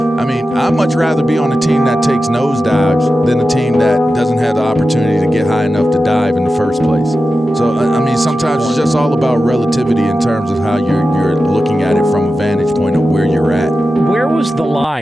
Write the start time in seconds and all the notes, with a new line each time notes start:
0.01 A#3
0.35 G4
0.51 B3
0.68 D#3 A#3
1.02 G4
1.18 A#3
1.35 G4
1.52 A#3
1.69 A#3 G4
2.03 A#3
2.37 G4
2.55 B3
2.71 D#3 B3
3.06 G#4
3.23 B3
3.40 G#4
3.57 B3
3.74 B3 G#4
4.08 B3
4.41 G#4
4.58 C#4
4.75 D#3 B3
5.10 G#4
5.27 B3
5.45 G#4
5.61 B3
5.78 B3 G#4
6.13 B3
6.46 G#4
6.64 C#4
6.80 D#3 A#3
7.13 G4
7.31 A#3
7.47 G4
7.63 A#3
7.81 A#3 G4
8.15 A#3
8.48 G4
8.65 B3
8.83 D#3 A#3
9.17 G4
9.33 A#3
9.51 G4
9.68 A#3
9.86 A#3 G4
10.19 A#3
10.54 G4
10.72 B3
10.89 D#3 C#4
11.23 G#4
11.40 B3
11.57 G#4
11.75 C#4
11.91 G#3 G#4
12.25 C#4
12.60 G#4
12.76 B3
12.93 D#3 A#3
13.28 G4
13.45 A#3
13.61 G4
13.79 A#3
13.96 A#3 G4
14.30 A#3
14.64 G4
14.80 B3